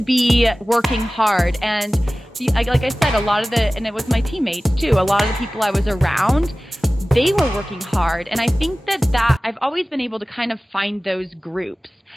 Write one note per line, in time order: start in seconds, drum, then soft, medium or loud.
0.18 closed hi-hat soft
0.18 shaker medium
0.30 kick loud
0.30 closed hi-hat medium
0.30 shaker soft
0.45 shaker soft
0.72 closed hi-hat soft
0.72 shaker medium
0.84 finger snap medium
0.84 kick medium
0.84 closed hi-hat medium
0.84 shaker soft
1.00 shaker soft
1.27 closed hi-hat soft
1.27 shaker medium
1.39 kick medium
1.39 closed hi-hat medium
1.39 shaker medium
1.54 closed hi-hat soft
1.54 shaker soft
1.81 closed hi-hat soft
1.81 shaker medium
1.93 kick medium
1.93 closed hi-hat soft
1.93 shaker soft
2.08 cajon slap medium
2.08 shaker soft
2.36 shaker medium
2.48 kick medium
2.48 closed hi-hat medium
2.48 shaker soft
2.63 shaker soft
2.74 cajon bass medium
2.90 cajon slap medium
2.90 closed hi-hat soft
2.90 shaker medium
3.02 finger snap medium
3.02 kick medium
3.02 cajon bass medium
3.02 closed hi-hat medium
3.02 shaker soft
3.17 shaker soft
3.44 closed hi-hat soft
3.44 shaker medium
3.56 kick medium
3.56 closed hi-hat medium
3.56 shaker soft
3.71 shaker soft
3.99 cajon slap medium
3.99 closed hi-hat soft
3.99 shaker medium
4.11 kick medium
4.11 closed hi-hat medium
4.11 shaker soft
4.25 cajon slap soft
4.25 shaker soft
4.53 shaker medium
4.65 kick medium
4.65 closed hi-hat medium
4.65 shaker soft
4.81 shaker soft
4.92 cajon bass medium
5.08 cajon slap medium
5.08 closed hi-hat soft
5.08 shaker medium
5.19 finger snap medium
5.19 kick medium
5.19 closed hi-hat medium
5.19 shaker soft
5.35 shaker soft
5.62 closed hi-hat soft
5.62 shaker medium
5.74 kick medium
5.74 closed hi-hat medium
5.74 shaker soft
5.90 cajon slap medium
5.90 shaker soft
6.01 cajon bass medium
6.17 closed hi-hat soft
6.17 shaker medium
6.29 kick medium
6.29 closed hi-hat medium
6.29 shaker soft
6.43 cajon slap medium
6.43 shaker soft
6.72 shaker medium
6.84 kick medium
6.84 closed hi-hat medium
6.84 shaker soft
7.00 shaker soft
7.11 cajon bass medium
7.25 cajon slap soft
7.25 closed hi-hat soft
7.25 shaker medium
7.38 finger snap medium
7.38 cajon bass medium
7.38 kick medium
7.38 closed hi-hat medium
7.38 shaker soft
7.54 shaker soft
7.81 closed hi-hat soft
7.81 shaker medium
7.93 kick medium
7.93 closed hi-hat medium
7.93 shaker medium
8.09 shaker soft
8.35 cajon slap medium
8.35 closed hi-hat soft
8.35 shaker medium
8.48 kick medium
8.48 closed hi-hat medium
8.48 shaker soft
8.62 cajon slap soft
8.62 closed hi-hat soft
8.62 shaker soft
8.91 shaker medium
9.02 kick medium
9.02 closed hi-hat medium
9.02 shaker soft
9.18 shaker soft
9.29 cajon bass medium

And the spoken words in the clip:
be working hard. And the, like I said, a lot of the, and it was my teammates too, a lot of the people I was around, they were working hard. And I think that that, I've always been able to kind of find those groups